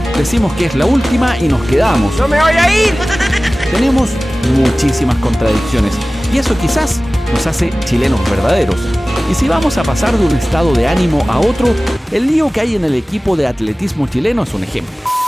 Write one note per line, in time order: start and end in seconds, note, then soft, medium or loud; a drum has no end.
0.00 0.79 A#1 loud
0.00 11.97 C#3 medium
0.00 11.97 A#3 medium
0.00 6.90 G#4 loud
0.05 0.12 A#3 loud
0.05 0.12 C#4 medium
0.05 0.12 G#4 loud
0.05 0.18 A#4 medium
0.05 closed hi-hat soft
0.05 ride soft
0.15 0.25 D#4 medium
0.15 snare loud
0.15 clap loud
0.15 closed hi-hat soft
0.15 ride loud
0.27 snare soft
0.27 closed hi-hat soft
0.37 0.49 G#3 medium
0.37 0.92 A#3 medium
0.37 0.92 C#4 medium
0.37 0.92 C5 medium
0.37 kick loud
0.37 closed hi-hat medium
0.37 ride medium
0.50 0.58 G#3 loud
0.50 closed hi-hat soft
0.60 closed hi-hat soft
0.60 ride medium
0.72 1.04 A#3 medium
0.72 closed hi-hat soft
0.82 1.47 C#2 medium
0.82 snare medium
0.82 closed hi-hat medium
0.82 ride medium
0.95 1.02 A#3 loud
0.95 1.02 C#4 medium
0.95 1.02 C5 loud
0.95 closed hi-hat soft
0.95 ride soft
1.05 1.15 D#4 medium
1.05 snare loud
1.05 clap loud
1.05 closed hi-hat soft
1.05 ride loud
1.18 1.49 F4 loud
1.18 snare soft
1.18 closed hi-hat soft
1.27 closed hi-hat medium
1.27 ride medium
1.40 closed hi-hat soft
1.50 2.60 A#1 loud
1.50 1.72 A#3 medium
1.50 1.83 F4 medium
1.50 kick loud
1.50 closed hi-hat soft
1.50 ride loud
1.63 snare soft
1.63 closed hi-hat soft
1.72 1.85 F4 loud
1.72 kick medium
1.72 closed hi-hat medium
1.72 ride medium
1.85 1.92 A#3 loud
1.85 2.18 C#4 medium
1.85 1.92 C#4 medium
1.85 1.92 G#4 loud
1.85 snare soft
1.85 closed hi-hat soft
1.95 2.06 D#4 medium
1.95 snare loud
1.95 clap loud
1.95 closed hi-hat soft
1.95 open hi-hat medium
2.08 closed hi-hat soft
2.17 2.29 G#3 medium
2.17 2.73 A#3 medium
2.17 2.73 C#4 medium
2.17 2.73 C5 medium
2.17 kick medium
2.17 closed hi-hat medium
2.17 ride medium
2.30 2.39 G#3 loud
2.30 closed hi-hat soft
2.40 closed hi-hat soft
2.40 ride medium
2.53 2.84 A#3 medium
2.53 closed hi-hat soft
2.63 2.82 A#1 medium
2.63 closed hi-hat medium
2.63 ride medium
2.75 2.82 A#3 loud
2.75 2.82 C#4 medium
2.75 2.82 C5 loud
2.75 closed hi-hat soft
2.85 3.27 A#1 loud
2.85 2.96 D#4 medium
2.85 snare loud
2.85 clap loud
2.85 closed hi-hat soft
2.85 ride medium
2.98 3.30 F4 loud
2.98 snare soft
2.98 closed hi-hat soft
3.07 closed hi-hat medium
3.07 ride medium
3.20 snare medium
3.20 closed hi-hat soft
3.30 4.40 A#1 loud
3.30 3.52 A#3 medium
3.30 kick loud
3.30 closed hi-hat soft
3.30 ride medium
3.43 closed hi-hat soft
3.53 3.65 F4 loud
3.53 kick loud
3.53 closed hi-hat medium
3.53 ride medium
3.66 3.73 A#3 loud
3.66 3.73 C#4 medium
3.66 3.73 G#4 loud
3.66 3.78 A#4 medium
3.66 closed hi-hat soft
3.66 ride soft
3.76 3.86 D#4 medium
3.76 snare loud
3.76 clap loud
3.76 closed hi-hat soft
3.76 ride medium
3.88 snare soft
3.88 closed hi-hat soft
3.98 4.10 G#3 medium
3.98 4.53 A#3 medium
3.98 4.53 C#4 medium
3.98 4.53 C5 loud
3.98 kick medium
3.98 closed hi-hat medium
3.98 ride medium
4.11 4.19 G#3 loud
4.11 closed hi-hat soft
4.21 closed hi-hat soft
4.21 ride loud
4.33 4.65 A#3 medium
4.33 closed hi-hat soft
4.43 5.08 C#2 medium
4.43 4.51 G4 medium
4.43 snare medium
4.43 closed hi-hat medium
4.43 ride medium
4.56 4.63 A#3 loud
4.56 4.63 C#4 medium
4.56 4.62 G4 medium
4.56 4.63 C5 loud
4.56 closed hi-hat soft
4.56 ride soft
4.65 4.76 D#4 medium
4.65 snare loud
4.65 clap loud
4.65 closed hi-hat soft
4.65 ride medium
4.78 5.10 F4 loud
4.78 4.91 G4 medium
4.78 snare soft
4.78 closed hi-hat soft
4.88 closed hi-hat medium
4.88 ride medium
5.01 closed hi-hat soft
5.11 6.21 A#1 loud
5.11 5.33 A#3 medium
5.11 kick loud
5.11 closed hi-hat soft
5.11 ride loud
5.23 snare soft
5.23 closed hi-hat soft
5.34 5.45 F4 loud
5.34 kick medium
5.34 closed hi-hat medium
5.34 ride medium
5.46 5.53 A#3 loud
5.46 5.53 C#4 medium
5.46 6.09 C#4 medium
5.46 5.53 G#4 loud
5.46 snare soft
5.46 closed hi-hat soft
5.55 5.66 D#4 medium
5.55 snare loud
5.55 clap loud
5.55 closed hi-hat soft
5.55 open hi-hat medium
5.69 closed hi-hat soft
5.79 5.90 G#3 medium
5.79 6.34 A#3 medium
5.79 6.34 C#4 medium
5.79 6.34 C5 medium
5.79 kick loud
5.79 closed hi-hat medium
5.79 ride medium
5.91 5.99 G#3 loud
5.91 closed hi-hat soft
6.01 closed hi-hat soft
6.01 ride loud
6.14 6.45 A#3 medium
6.14 closed hi-hat soft
6.24 6.43 A#1 medium
6.24 closed hi-hat medium
6.24 ride medium
6.36 closed hi-hat soft
6.46 6.88 A#1 loud
6.46 6.57 D#4 medium
6.46 snare loud
6.46 clap loud
6.46 closed hi-hat soft
6.46 ride loud
6.59 6.91 F4 loud
6.59 snare soft
6.59 closed hi-hat soft
6.69 snare loud
6.69 closed hi-hat medium
6.69 ride medium
6.80 snare medium
6.80 closed hi-hat soft
6.91 8.01 A#1 loud
6.91 7.13 A#3 medium
6.91 11.97 F4 loud
6.91 kick loud
6.91 closed hi-hat soft
6.91 ride loud
7.04 closed hi-hat soft
7.14 7.26 F4 loud
7.14 kick loud
7.14 closed hi-hat medium
7.14 ride medium
7.26 7.34 A#3 loud
7.26 7.34 C#4 medium
7.26 7.34 G#4 loud
7.26 7.39 A#4 medium
7.26 closed hi-hat soft
7.26 ride soft
7.36 7.47 D#4 medium
7.36 snare loud
7.36 clap loud
7.36 closed hi-hat soft
7.36 ride medium
7.49 snare soft
7.49 closed hi-hat soft
7.59 7.71 G#3 medium
7.59 8.14 A#3 medium
7.59 8.14 C#4 medium
7.59 8.14 C5 medium
7.59 kick loud
7.59 closed hi-hat medium
7.59 ride medium
7.72 7.80 G#3 loud
7.72 closed hi-hat soft
7.82 closed hi-hat soft
7.82 ride medium
7.94 8.26 A#3 medium
7.94 closed hi-hat soft
8.04 8.69 C#2 medium
8.04 snare medium
8.04 closed hi-hat medium
8.04 ride medium
8.17 8.24 A#3 loud
8.17 8.24 C#4 medium
8.17 8.24 C5 loud
8.17 closed hi-hat soft
8.17 ride soft
8.27 8.37 D#4 medium
8.27 snare loud
8.27 clap loud
8.27 closed hi-hat soft
8.27 ride loud
8.39 8.71 F4 loud
8.39 snare soft
8.39 closed hi-hat soft
8.49 closed hi-hat medium
8.49 ride medium
8.62 closed hi-hat soft
8.71 9.81 A#1 loud
8.71 8.93 A#3 medium
8.71 9.04 F4 medium
8.71 kick loud
8.71 closed hi-hat soft
8.71 ride medium
8.84 snare soft
8.84 closed hi-hat soft
8.94 9.06 F4 loud
8.94 kick medium
8.94 closed hi-hat medium
8.94 ride medium
9.07 9.14 A#3 loud
9.07 9.39 C#4 medium
9.07 9.14 C#4 medium
9.07 9.14 G#4 loud
9.07 snare soft
9.07 closed hi-hat soft
9.17 9.27 D#4 medium
9.17 snare loud
9.17 clap loud
9.17 closed hi-hat soft
9.17 open hi-hat medium
9.29 closed hi-hat soft
9.39 9.51 G#3 medium
9.39 9.95 A#3 medium
9.39 9.95 C#4 medium
9.39 9.95 C5 loud
9.39 kick medium
9.39 closed hi-hat medium
9.39 ride medium
9.52 9.60 G#3 loud
9.52 closed hi-hat soft
9.62 closed hi-hat soft
9.62 ride medium
9.75 10.06 A#3 medium
9.75 closed hi-hat soft
9.84 10.03 A#1 medium
9.84 closed hi-hat medium
9.84 ride medium
9.97 10.04 A#3 loud
9.97 10.04 C#4 medium
9.97 10.04 C5 loud
9.97 closed hi-hat soft
10.07 10.49 A#1 loud
10.07 10.18 D#4 medium
10.07 snare loud
10.07 clap loud
10.07 closed hi-hat soft
10.07 ride medium
10.20 10.51 F4 loud
10.20 snare soft
10.20 closed hi-hat soft
10.30 closed hi-hat medium
10.30 ride medium
10.42 snare medium
10.42 closed hi-hat soft
10.52 11.62 A#1 loud
10.52 10.74 A#3 medium
10.52 kick loud
10.52 closed hi-hat soft
10.52 ride loud
10.65 closed hi-hat soft
10.75 10.87 F4 loud
10.75 kick loud
10.75 closed hi-hat medium
10.75 ride medium
10.87 10.94 A#3 loud
10.87 10.94 C#4 medium
10.87 10.94 G#4 loud
10.87 11.00 A#4 medium
10.87 closed hi-hat soft
10.87 ride soft
10.97 11.08 D#4 medium
10.97 snare loud
10.97 clap loud
10.97 closed hi-hat soft
10.97 ride medium
11.09 snare soft
11.09 closed hi-hat soft
11.20 11.31 G#3 medium
11.20 11.75 A#3 medium
11.20 11.75 C#4 medium
11.20 11.75 C5 loud
11.20 kick medium
11.20 closed hi-hat medium
11.20 ride medium
11.32 11.41 G#3 loud
11.32 closed hi-hat soft
11.42 closed hi-hat soft
11.42 ride medium
11.55 11.87 A#3 medium
11.55 closed hi-hat soft
11.65 11.97 C#2 medium
11.65 11.73 G4 medium
11.65 snare medium
11.65 closed hi-hat medium
11.65 ride medium
11.77 11.85 A#3 medium
11.77 11.85 C#4 medium
11.77 11.84 G4 medium
11.77 11.85 C5 loud
11.77 closed hi-hat soft
11.77 ride soft
11.87 11.97 D#4 medium
11.87 snare loud
11.87 clap loud
11.87 closed hi-hat soft
11.87 ride medium